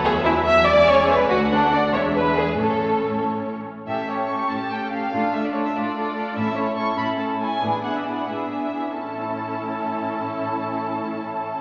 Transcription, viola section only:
\new Staff \with { instrumentName = "Viola section" } { \time 6/8 \key a \major \tempo 4. = 94 <fis b>4. <gis cis'>4. | <a d'>4. <gis d'>4. | <a cis'>2~ <a cis'>8 r8 | <a cis'>8 <a cis'>8 <a cis'>8 <a cis'>8 <a cis'>8 <a cis'>8 |
<a d'>8 <a d'>8 <a d'>8 <a d'>8 <a d'>8 <a d'>8 | <a cis'>8 <a cis'>8 <a cis'>8 <a cis'>8 <a cis'>8 <a cis'>8 | <b d'>8 <b d'>8 <b d'>8 <b d'>8 <b d'>8 <b d'>8 | <cis' e'>2.~ |
<cis' e'>2. | }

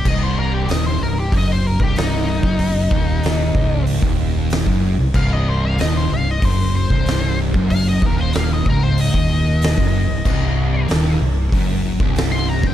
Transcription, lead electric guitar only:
\new Staff \with { instrumentName = "Lead electric guitar" } { \time 4/4 \key c \minor \tempo 4 = 94 ees''16 c''16 bes'16 g'16 ees''16 c''16 bes'16 g'16 ees''16 c''16 bes'16 g'16 ees'4~ | ees'2 r2 | f''16 ees''16 c''16 f''16 ees''16 c''16 f''16 ees''16 c''8 c''4 r8 | f''16 ees''16 bes'16 c''16 f''16 ees''16 bes'16 c''16 ees''2~ |
ees''4 r2 r16 c'''16 bes''16 g''16 | }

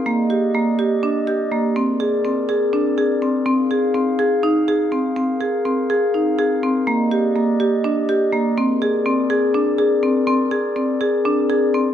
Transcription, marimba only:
\new Staff \with { instrumentName = "Marimba" } { \time 7/8 \key bes \mixolydian \tempo 4 = 123 bes8 g'8 bes8 g'8 d'8 g'8 bes8 | c'8 aes'8 c'8 aes'8 d'8 aes'8 c'8 | c'8 aes'8 c'8 aes'8 ees'8 aes'8 c'8 | c'8 aes'8 c'8 aes'8 ees'8 aes'8 c'8 |
bes8 g'8 bes8 g'8 d'8 g'8 bes8 | c'8 aes'8 c'8 aes'8 d'8 aes'8 c'8 | c'8 aes'8 c'8 aes'8 d'8 aes'8 c'8 | }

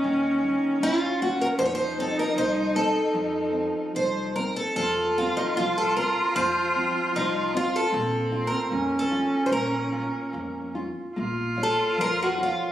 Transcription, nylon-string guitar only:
\new Staff \with { instrumentName = "Nylon-string guitar" } { \time 2/4 \key bes \minor \tempo 4 = 76 ees8 bes8 ees8 bes8 | f8 c'8 f8 c'8 | f8 c'8 f8 c'8 | f8 c'8 f8 c'8 |
f8 c'8 f8 c'8 | bes8 f'8 bes8 f'8 | bes8 f'8 bes8 f'8 | bes8 <f' des''>8 f8 <f' bes' des''>8 | }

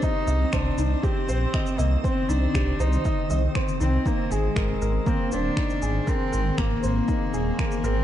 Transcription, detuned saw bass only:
\new Staff \with { instrumentName = "Detuned saw bass" } { \clef bass \time 4/4 \key c \minor \tempo 4 = 119 r8 c,8 c,8 c,8 r8 bes,,8 r8 c,8 | r8 c,8 c,8 c,8 r8 c,8 r8 c,8 | r8 aes,,8 aes,,8 aes,,8 r8 ees,,8 r8 aes,,8 | r8 aes,,8 aes,,8 aes,,8 r8 ees,,8 r8 aes,,8 | }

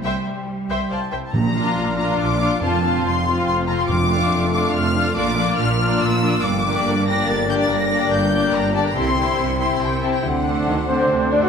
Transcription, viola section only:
\new Staff \with { instrumentName = "Viola section" } { \time 3/4 \key bes \lydian \tempo 4 = 142 << { c''8 r4 c''8 c''8 c''8 | r8 <d' f'>4 <d' f'>4 <d' f'>8 | <c' f'>8 <c' f'>4 <c' f'>4 <c' f'>8 | r8 <a d'>4 <a d'>4 <a d'>8 |
<bes d'>8 <bes d'>4 <bes d'>4 <bes d'>8 | r8 <bes d'>4 <bes d'>4 <bes d'>8~ | <bes d'>8 <bes d'>4 <bes d'>4 <bes d'>8 | <c' e'>8 <c' e'>4 <c' e'>4 <c' e'>8 |
r8 <a d'>4 <a d'>4 <a d'>8 | } \\ { r2. | r2. | r2. | r2. |
r2. | r2. | r2. | r2. |
r4. c'4 d'16 fis'16 | } >> }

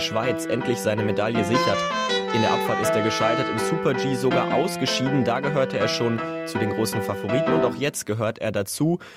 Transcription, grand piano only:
\new Staff \with { instrumentName = "Grand piano" } { \time 4/4 \key c \major \tempo 4 = 162 <e e' e''>8 <e e' e''>4 <g g' b'>4 <g g' b'>4 <f f' f''>8 | <f f' f''>4 <a a' c''>8 <g g' b'>4 <g g' b'>4 <e e' e''>8~ | <e e' e''>8 <e e' e''>4 <g g' b'>4 <g g' b'>4 <f f' f''>8 | <f f' f''>4 <a a' c''>8 <g g' b'>4 <g g' b'>4 <e e' e''>8~ |
<e e' e''>8 <e e' e''>4 <g g' b'>4 <g g' b'>4 <e e' e''>8 | <c g b c' e' g'>8 r2. r8 | }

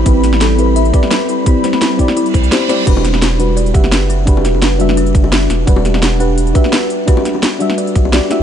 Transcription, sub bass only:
\new Staff \with { instrumentName = "Sub bass" } { \clef bass \time 4/4 \key e \minor \tempo 4 = 171 a,,2~ a,,8 r4. | r2 r8 c,8 r4 | e,,2~ e,,8 fis,,4.~ | fis,,8 e,,16 fis,,2~ fis,,8. e,,8 |
e,,2~ e,,8 r4. | r2 r8 b,,8. r8. | }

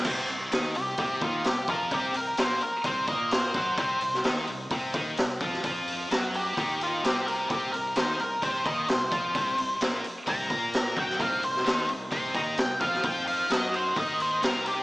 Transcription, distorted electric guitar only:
\new Staff \with { instrumentName = "Distorted electric guitar" } { \clef bass \time 4/4 \key c \minor \tempo 4 = 130 <c c'>8 c8 <ees ees'>8 c8 <c c'>8 <ees ees'>8 c8 <f f'>8 | <c c'>8 c8 <bes, bes>8 r8 <c c'>8 <bes bes'>4 <fis fis'>8 | <c c'>8 c8 <ees ees'>8 c8 <c c'>8 <ees ees'>8 c8 <f f'>8 | <f f'>4 <fis fis'>4 <ees ees'>4 <c c'>4 |
<c c'>8 c8 <ees ees'>8 c8 <c c'>8 <ees ees'>8 c8 <f f'>8 | <c c'>8 c8 <bes, bes>8 r8 <c c'>8 <bes bes'>4 <fis fis'>8 | <c c'>8 c8 <ees ees'>8 c8 <c c'>8 <ees ees'>8 c8 <f f'>8 | <f f'>4 <fis fis'>4 <ees ees'>4 <c c'>4 | }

